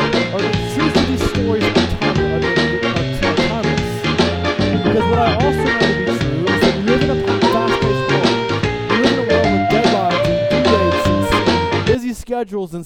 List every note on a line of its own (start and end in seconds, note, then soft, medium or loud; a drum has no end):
0.02 0.15 A#4 medium
0.13 0.30 A#1 medium
0.13 0.22 C5 medium
0.13 snare medium
0.13 ride medium
0.39 0.49 A#1 medium
0.39 0.46 D4 medium
0.39 0.47 F4 medium
0.39 0.47 G#4 medium
0.39 0.47 C5 medium
0.39 snare soft
0.39 ride medium
0.43 2.00 G#4 medium
0.53 0.70 A#1 medium
0.53 kick loud
0.53 ride medium
0.79 0.89 D#2 medium
0.79 0.87 D4 medium
0.79 0.87 F4 medium
0.79 0.87 G#4 medium
0.79 0.88 C5 medium
0.79 snare soft
0.79 ride medium
0.94 1.21 F2 medium
0.94 snare loud
0.94 ride medium
1.20 1.28 D4 medium
1.20 1.28 F4 medium
1.20 1.28 G#4 medium
1.20 1.28 A#4 medium
1.20 snare soft
1.20 ride medium
1.34 1.51 G2 medium
1.34 kick medium
1.34 ride medium
1.61 1.70 G#2 medium
1.61 1.68 D4 medium
1.61 1.69 F4 medium
1.61 1.69 G#4 medium
1.61 1.69 C5 loud
1.61 snare soft
1.61 ride medium
1.75 1.92 F2 medium
1.75 snare loud
1.75 ride medium
2.01 2.11 D2 medium
2.01 2.09 D4 medium
2.01 2.09 F4 medium
2.01 2.09 G#4 medium
2.01 2.09 C5 medium
2.01 snare soft
2.01 ride medium
2.15 2.42 D#2 medium
2.15 2.44 G4 medium
2.15 kick loud
2.15 ride medium
2.42 2.49 C#4 medium
2.42 2.49 F4 medium
2.42 2.50 G4 medium
2.42 2.50 A#4 medium
2.42 2.81 A#4 medium
2.42 snare soft
2.42 ride medium
2.55 2.72 D#2 medium
2.55 snare medium
2.55 ride medium
2.81 2.91 A#2 medium
2.81 2.90 C#4 medium
2.81 2.90 F4 medium
2.81 2.90 G4 medium
2.81 2.90 A#4 medium
2.81 snare soft
2.81 ride medium
2.85 3.24 C#5 medium
2.96 3.13 C3 loud
2.96 kick medium
2.96 ride medium
3.21 3.31 G2 medium
3.21 3.30 C#4 medium
3.21 3.30 F4 medium
3.21 3.30 G4 medium
3.21 3.30 A#4 medium
3.21 3.30 C#5 medium
3.21 snare soft
3.21 ride medium
3.37 3.54 D#2 medium
3.37 3.44 C5 medium
3.37 snare loud
3.37 ride medium
3.63 3.72 D#2 medium
3.63 3.71 C#4 medium
3.63 3.71 F4 medium
3.63 3.71 G4 medium
3.63 5.22 G#4 medium
3.63 3.71 A#4 medium
3.63 snare soft
3.63 ride medium
3.77 3.95 A#1 medium
3.77 kick loud
3.77 ride medium
4.03 4.13 D#2 medium
4.03 4.11 D4 medium
4.03 4.11 F4 medium
4.03 4.11 G#4 medium
4.03 4.11 C5 medium
4.03 snare soft
4.03 ride medium
4.18 4.45 F2 medium
4.18 4.35 D5 medium
4.18 snare loud
4.18 ride medium
4.33 4.47 F5 medium
4.44 4.51 D4 medium
4.44 4.51 F4 medium
4.44 4.51 G#4 medium
4.44 4.52 D5 medium
4.44 4.59 D5 medium
4.44 snare soft
4.44 ride medium
4.59 4.76 G2 medium
4.59 4.75 D5 medium
4.59 kick loud
4.59 snare medium
4.73 4.88 F5 medium
4.73 high tom medium
4.84 4.95 G#2 medium
4.84 4.92 D4 medium
4.84 4.92 F4 medium
4.84 4.92 G#4 medium
4.84 4.92 C5 medium
4.84 4.99 D5 medium
4.84 mid tom medium
4.99 5.16 F2 medium
4.99 5.32 A#4 medium
4.99 mid tom medium
5.13 floor tom medium
5.25 5.35 F2 medium
5.25 5.33 D4 medium
5.25 5.33 F4 medium
5.25 5.33 G#4 medium
5.25 5.33 C5 medium
5.25 floor tom medium
5.40 5.66 D#2 medium
5.40 5.59 G4 medium
5.40 kick loud
5.40 ride medium
5.58 5.67 A4 medium
5.66 5.73 C#4 medium
5.66 5.73 F4 medium
5.66 5.73 G4 medium
5.66 5.74 A#4 medium
5.66 6.08 A#4 medium
5.66 snare soft
5.66 ride medium
5.80 5.97 D#2 medium
5.80 snare loud
5.80 ride medium
6.06 6.16 A#2 medium
6.06 6.13 C#4 medium
6.06 6.14 F4 medium
6.06 6.14 G4 medium
6.06 6.14 A#4 medium
6.06 6.45 C#5 medium
6.06 snare soft
6.06 ride medium
6.21 6.38 C3 medium
6.21 kick loud
6.21 ride medium
6.47 6.57 G2 medium
6.47 6.54 C#4 medium
6.47 6.54 F4 medium
6.47 6.54 G4 medium
6.47 6.62 A#4 medium
6.47 6.54 A#4 medium
6.47 snare soft
6.47 ride medium
6.61 6.78 D#2 medium
6.61 6.68 C5 medium
6.61 snare loud
6.61 ride medium
6.87 6.97 D#2 medium
6.87 6.94 C#4 medium
6.87 6.94 F4 medium
6.87 8.45 G4 medium
6.87 6.95 G4 medium
6.87 6.95 A#4 medium
6.87 snare soft
6.87 ride medium
7.01 7.18 D#2 medium
7.01 kick medium
7.01 ride medium
7.27 7.37 G#2 medium
7.27 7.35 C#4 medium
7.27 7.35 F4 medium
7.27 7.35 G4 medium
7.27 7.35 A#4 medium
7.27 snare soft
7.27 ride medium
7.41 7.68 A#2 medium
7.41 7.68 C5 medium
7.41 snare loud
7.41 ride medium
7.68 7.75 C#4 medium
7.68 7.75 F4 medium
7.68 7.76 G4 medium
7.68 7.76 A#4 medium
7.68 7.86 A#4 medium
7.68 snare soft
7.68 ride medium
7.82 7.99 C3 medium
7.82 8.12 C5 medium
7.82 kick loud
7.82 ride medium
8.08 8.18 C#3 medium
8.08 8.16 C#4 medium
8.08 8.16 F4 medium
8.08 8.16 G4 medium
8.08 8.16 A#4 medium
8.08 8.23 A#4 medium
8.08 snare soft
8.08 ride medium
8.22 8.39 A#2 medium
8.22 snare loud
8.22 ride medium
8.26 8.57 A#4 medium
8.48 8.58 G#1 medium
8.48 8.56 C#4 medium
8.48 8.56 F4 medium
8.48 8.56 G4 medium
8.48 8.57 A#4 medium
8.48 snare soft
8.48 ride medium
8.63 8.89 A#1 medium
8.63 8.91 G#4 loud
8.63 kick loud
8.63 ride medium
8.89 8.97 D4 medium
8.89 8.97 F4 medium
8.89 8.97 G#4 medium
8.89 9.29 A#4 medium
8.89 8.97 C5 medium
8.89 snare soft
8.89 ride medium
9.03 9.20 A#1 medium
9.03 snare loud
9.03 ride medium
9.29 9.39 F2 medium
9.29 9.37 D4 medium
9.29 9.37 F4 medium
9.29 9.37 G#4 medium
9.29 9.37 C5 medium
9.29 9.44 D5 loud
9.29 snare soft
9.29 ride medium
9.44 9.61 G2 loud
9.44 9.69 F5 loud
9.44 kick loud
9.44 snare soft
9.44 ride medium
9.69 9.79 D2 medium
9.69 9.77 D4 medium
9.69 9.77 F4 medium
9.69 9.77 G#4 medium
9.69 9.78 C5 medium
9.69 10.10 F5 loud
9.69 snare soft
9.69 ride medium
9.84 10.01 A#1 medium
9.84 snare loud
9.84 ride medium
10.10 10.20 A#1 medium
10.10 10.17 D4 medium
10.10 10.18 F4 medium
10.10 10.18 G#4 medium
10.10 10.18 C5 medium
10.10 11.42 D5 medium
10.10 snare soft
10.10 ride medium
10.25 10.42 A#1 medium
10.25 kick loud
10.25 ride medium
10.50 10.60 D#2 medium
10.50 10.58 D4 medium
10.50 10.58 F4 medium
10.50 10.58 G#4 medium
10.50 10.58 C5 medium
10.50 snare soft
10.50 ride medium
10.65 10.91 F2 medium
10.65 11.25 C5 medium
10.65 snare medium
10.65 ride medium
10.91 10.99 D4 medium
10.91 10.99 F4 medium
10.91 10.99 G#4 medium
10.91 10.99 C5 medium
10.91 snare soft
10.91 ride medium
11.05 11.22 G2 medium
11.05 kick loud
11.05 ride medium
11.23 11.34 A#4 medium
11.31 11.41 G#2 medium
11.31 11.39 D4 medium
11.31 11.39 F4 medium
11.31 11.39 G#4 medium
11.31 11.39 C5 medium
11.31 snare soft
11.31 ride medium
11.36 11.48 A#4 medium
11.46 11.63 F2 medium
11.46 11.74 A#4 medium
11.46 snare loud
11.46 ride medium
11.71 11.81 G1 medium
11.71 11.79 D4 medium
11.71 11.79 F4 medium
11.71 11.80 G#4 medium
11.71 11.80 A#4 medium
11.71 snare soft
11.71 ride medium
11.86 11.95 F1 medium
11.86 11.95 A4 medium
11.86 kick loud
11.86 ride medium